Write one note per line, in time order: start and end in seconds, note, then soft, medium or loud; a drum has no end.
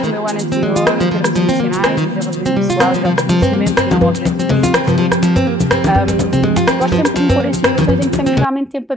0.00 1.34 D#3 medium
0.00 0.09 D#3 medium
0.00 1.34 A#3 medium
0.00 1.34 F4 medium
0.00 shaker soft
0.28 shaker medium
0.39 shaker medium
0.52 0.62 C4 medium
0.52 shaker soft
0.63 0.75 G#3 medium
0.76 0.87 F4 medium
0.76 shaker medium
0.87 0.99 C4 medium
0.87 cross-stick medium
0.87 shaker medium
1.00 1.10 F3 medium
1.00 shaker soft
1.11 1.19 F3 medium
1.24 cross-stick medium
1.24 shaker medium
1.36 3.27 C3 medium
1.36 1.47 F3 medium
1.36 3.27 G3 medium
1.36 7.12 C4 medium
1.36 shaker medium
1.49 1.59 C4 medium
1.49 shaker soft
1.60 1.67 A#3 medium
1.73 shaker medium
1.84 1.96 C4 medium
1.84 cross-stick medium
1.84 shaker medium
1.97 2.03 D#3 medium
1.97 shaker soft
2.22 shaker medium
2.33 shaker medium
2.46 2.56 C4 medium
2.46 shaker soft
2.57 2.69 G3 medium
2.70 2.80 F4 medium
2.70 shaker medium
2.80 2.93 C4 medium
2.80 cross-stick medium
2.80 shaker medium
2.94 3.04 F3 medium
2.94 shaker soft
3.05 3.12 F3 medium
3.18 cross-stick medium
3.18 shaker medium
3.29 7.12 F3 medium
3.29 3.41 F3 medium
3.29 7.12 G4 medium
3.29 muted conga soft
3.29 shaker medium
3.42 3.52 C4 medium
3.42 djembe bass medium
3.42 shaker soft
3.53 3.60 A#3 medium
3.67 muted conga soft
3.67 high conga medium
3.67 shaker medium
3.77 3.90 C4 medium
3.77 cross-stick medium
3.77 djembe tone medium
3.77 shaker medium
3.91 3.97 D#3 medium
3.91 muted conga medium
3.91 high conga loud
3.91 shaker soft
4.01 high conga medium
4.01 djembe tone medium
4.01 djembe bass medium
4.15 muted conga soft
4.15 shaker medium
4.25 high conga medium
4.25 shaker medium
4.39 4.49 C4 medium
4.39 shaker soft
4.49 4.63 G#3 medium
4.49 muted conga soft
4.49 djembe slap medium
4.49 low conga medium
4.63 4.74 F4 medium
4.63 high conga medium
4.63 shaker medium
4.74 4.86 C4 medium
4.74 cross-stick loud
4.74 muted conga soft
4.74 shaker medium
4.87 4.97 F3 medium
4.87 djembe tone medium
4.87 low conga medium
4.87 shaker soft
4.98 5.06 F3 medium
4.98 muted conga soft
5.12 cross-stick medium
5.12 djembe slap medium
5.12 shaker medium
5.23 5.35 F3 medium
5.23 muted conga soft
5.23 shaker medium
5.36 5.46 C4 medium
5.36 djembe bass medium
5.36 shaker soft
5.47 5.54 A#3 medium
5.60 muted conga soft
5.60 high conga medium
5.60 low conga medium
5.60 shaker medium
5.71 5.83 C4 medium
5.71 cross-stick medium
5.71 djembe tone medium
5.71 shaker medium
5.84 5.90 D#3 medium
5.84 muted conga medium
5.84 high conga loud
5.84 shaker soft
5.95 high conga medium
5.95 djembe tone medium
5.95 djembe bass medium
6.08 djembe slap medium
6.08 muted conga soft
6.08 shaker medium
6.19 high conga loud
6.19 djembe tone medium
6.19 shaker medium
6.33 6.43 C4 medium
6.33 low conga medium
6.33 shaker soft
6.43 6.56 G#3 medium
6.43 muted conga soft
6.43 djembe tone medium
6.56 6.67 F4 medium
6.56 djembe slap medium
6.56 shaker medium
6.68 6.80 C4 medium
6.68 cross-stick loud
6.68 muted conga soft
6.68 shaker medium
6.81 6.91 F3 medium
6.81 shaker soft
6.92 6.99 F3 medium
6.92 muted conga soft
6.92 djembe tone medium
6.92 high conga medium
7.05 cross-stick medium
7.05 shaker medium
7.16 8.45 D#3 medium
7.16 7.28 F3 medium
7.16 8.45 A#3 medium
7.16 8.45 F4 medium
7.16 muted conga medium
7.16 shaker medium
7.29 7.39 C4 loud
7.29 djembe bass medium
7.29 shaker soft
7.40 7.48 A#3 medium
7.53 muted conga soft
7.53 high conga medium
7.53 shaker medium
7.64 7.77 C4 medium
7.64 cross-stick loud
7.64 djembe tone medium
7.64 shaker medium
7.78 7.84 D#3 medium
7.78 muted conga soft
7.78 high conga loud
7.78 shaker soft
7.88 djembe tone medium
7.88 high conga medium
7.88 djembe bass medium
8.02 muted conga soft
8.02 shaker medium
8.13 high conga medium
8.13 shaker medium
8.26 8.36 C4 medium
8.26 shaker soft
8.37 8.45 G#3 medium
8.37 muted conga soft
8.37 djembe slap medium
8.37 low conga medium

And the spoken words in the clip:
do meu ano anterior em termos emocionais e desenvolvimento pessoal e de autoconhecimento, não objetivos de outro tipo. Um, e gosto sempre de me pôr em situações em que tenho realmente tempo para